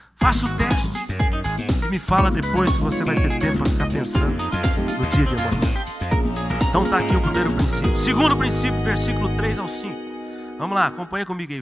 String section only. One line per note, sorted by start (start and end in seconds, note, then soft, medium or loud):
4.14 6.10 A4 medium
4.14 6.10 D#5 medium
4.14 7.80 F5 medium
4.14 6.10 C6 medium
6.12 7.83 G#4 medium
6.12 7.83 C#5 medium
6.12 7.83 A#5 medium
7.85 10.99 G#4 medium
7.85 11.00 D#5 medium
7.85 10.99 F#5 medium